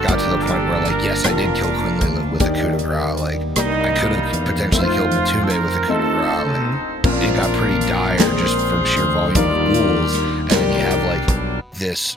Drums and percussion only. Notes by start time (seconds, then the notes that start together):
0.08 kick, closed hi-hat
0.47 closed hi-hat
0.85 cross-stick, closed hi-hat
1.24 cross-stick, closed hi-hat
1.63 closed hi-hat
2.01 kick, closed hi-hat
2.40 kick, closed hi-hat
2.79 closed hi-hat
3.17 closed hi-hat
3.56 cross-stick, closed hi-hat
3.96 closed hi-hat
4.33 closed hi-hat
4.72 kick, closed hi-hat
5.11 closed hi-hat
5.50 cross-stick, closed hi-hat
7.04 kick, crash
7.43 closed hi-hat
7.81 closed hi-hat
8.19 snare, clap, closed hi-hat
8.59 closed hi-hat
8.97 closed hi-hat
9.35 kick, closed hi-hat
9.74 closed hi-hat
10.13 snare, closed hi-hat
10.51 snare, clap, closed hi-hat
10.91 closed hi-hat
11.28 kick, closed hi-hat